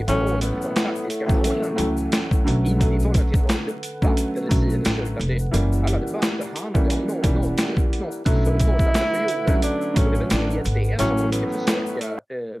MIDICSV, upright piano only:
0, 0, Header, 1, 2, 480
1, 0, Start_track
1, 0, Key_signature, 2, "minor"
1, 0, Tempo, 681818
1, 57, Time_signature, 4, 2, 24, 8
1, 8581, End_track
2, 0, Start_track
2, 0, Title_t, "Upright piano"
2, 0, Program_c, 0, 0
2, 54, Note_on_c, 0, 45, 93
2, 59, Note_on_c, 0, 52, 86
2, 64, Note_on_c, 0, 54, 80
2, 70, Note_on_c, 0, 57, 86
2, 75, Note_on_c, 0, 61, 105
2, 725, Note_off_c, 0, 45, 0
2, 727, Note_off_c, 0, 52, 0
2, 730, Note_off_c, 0, 54, 0
2, 733, Note_off_c, 0, 57, 0
2, 735, Note_off_c, 0, 61, 0
2, 888, Note_on_c, 0, 45, 91
2, 895, Note_on_c, 0, 52, 79
2, 900, Note_on_c, 0, 54, 77
2, 905, Note_on_c, 0, 57, 79
2, 910, Note_on_c, 0, 61, 98
2, 1220, Note_off_c, 0, 45, 0
2, 1223, Note_off_c, 0, 52, 0
2, 1226, Note_off_c, 0, 54, 0
2, 1228, Note_off_c, 0, 57, 0
2, 1231, Note_off_c, 0, 61, 0
2, 1238, Note_on_c, 0, 45, 82
2, 1243, Note_on_c, 0, 52, 82
2, 1248, Note_on_c, 0, 54, 81
2, 1254, Note_on_c, 0, 57, 84
2, 1259, Note_on_c, 0, 61, 109
2, 1717, Note_off_c, 0, 54, 0
2, 1721, Note_on_c, 0, 50, 92
2, 1724, Note_off_c, 0, 57, 0
2, 1728, Note_off_c, 0, 45, 0
2, 1728, Note_on_c, 0, 54, 84
2, 1730, Note_off_c, 0, 52, 0
2, 1731, Note_off_c, 0, 61, 0
2, 1734, Note_on_c, 0, 57, 86
2, 1741, Note_on_c, 0, 61, 101
2, 1951, Note_off_c, 0, 50, 0
2, 1956, Note_off_c, 0, 54, 0
2, 1959, Note_off_c, 0, 57, 0
2, 1962, Note_off_c, 0, 61, 0
2, 1962, Note_on_c, 0, 50, 86
2, 1968, Note_on_c, 0, 54, 88
2, 1975, Note_on_c, 0, 57, 87
2, 1982, Note_on_c, 0, 61, 103
2, 2639, Note_off_c, 0, 50, 0
2, 2642, Note_off_c, 0, 54, 0
2, 2645, Note_off_c, 0, 57, 0
2, 2649, Note_off_c, 0, 61, 0
2, 2829, Note_on_c, 0, 50, 87
2, 2835, Note_on_c, 0, 54, 80
2, 2842, Note_on_c, 0, 57, 87
2, 2850, Note_on_c, 0, 61, 100
2, 3144, Note_off_c, 0, 50, 0
2, 3152, Note_off_c, 0, 54, 0
2, 3155, Note_on_c, 0, 50, 89
2, 3157, Note_off_c, 0, 57, 0
2, 3161, Note_off_c, 0, 61, 0
2, 3162, Note_on_c, 0, 54, 88
2, 3169, Note_on_c, 0, 57, 84
2, 3175, Note_on_c, 0, 61, 98
2, 3612, Note_off_c, 0, 50, 0
2, 3616, Note_off_c, 0, 54, 0
2, 3619, Note_off_c, 0, 57, 0
2, 3622, Note_off_c, 0, 61, 0
2, 3881, Note_on_c, 0, 52, 88
2, 3888, Note_on_c, 0, 55, 81
2, 3895, Note_on_c, 0, 58, 78
2, 3902, Note_on_c, 0, 61, 99
2, 4559, Note_off_c, 0, 52, 0
2, 4562, Note_off_c, 0, 55, 0
2, 4565, Note_off_c, 0, 58, 0
2, 4569, Note_off_c, 0, 61, 0
2, 4745, Note_on_c, 0, 52, 92
2, 4752, Note_on_c, 0, 55, 77
2, 4759, Note_on_c, 0, 58, 81
2, 4767, Note_on_c, 0, 61, 105
2, 5068, Note_off_c, 0, 52, 0
2, 5072, Note_off_c, 0, 55, 0
2, 5075, Note_off_c, 0, 58, 0
2, 5079, Note_off_c, 0, 61, 0
2, 5086, Note_on_c, 0, 52, 93
2, 5093, Note_on_c, 0, 55, 87
2, 5099, Note_on_c, 0, 58, 82
2, 5107, Note_on_c, 0, 61, 101
2, 5761, Note_off_c, 0, 52, 0
2, 5764, Note_off_c, 0, 55, 0
2, 5767, Note_off_c, 0, 58, 0
2, 5771, Note_off_c, 0, 61, 0
2, 5810, Note_on_c, 0, 50, 98
2, 5817, Note_on_c, 0, 54, 94
2, 5824, Note_on_c, 0, 57, 86
2, 5830, Note_on_c, 0, 61, 101
2, 6483, Note_off_c, 0, 50, 0
2, 6486, Note_off_c, 0, 54, 0
2, 6490, Note_off_c, 0, 57, 0
2, 6493, Note_off_c, 0, 61, 0
2, 6666, Note_on_c, 0, 50, 80
2, 6674, Note_on_c, 0, 54, 84
2, 6680, Note_on_c, 0, 57, 80
2, 6687, Note_on_c, 0, 61, 104
2, 6985, Note_off_c, 0, 50, 0
2, 6992, Note_off_c, 0, 54, 0
2, 6995, Note_on_c, 0, 50, 94
2, 6996, Note_off_c, 0, 57, 0
2, 6999, Note_off_c, 0, 61, 0
2, 7003, Note_on_c, 0, 54, 90
2, 7009, Note_on_c, 0, 57, 87
2, 7016, Note_on_c, 0, 61, 103
2, 7452, Note_off_c, 0, 50, 0
2, 7456, Note_off_c, 0, 54, 0
2, 7459, Note_off_c, 0, 57, 0
2, 7463, Note_off_c, 0, 61, 0
2, 7734, Note_on_c, 0, 45, 98
2, 7740, Note_on_c, 0, 52, 85
2, 7746, Note_on_c, 0, 54, 87
2, 7751, Note_on_c, 0, 57, 88
2, 7755, Note_on_c, 0, 61, 106
2, 8405, Note_off_c, 0, 45, 0
2, 8408, Note_off_c, 0, 52, 0
2, 8411, Note_off_c, 0, 54, 0
2, 8413, Note_off_c, 0, 57, 0
2, 8416, Note_off_c, 0, 61, 0
2, 8581, End_track
0, 0, End_of_file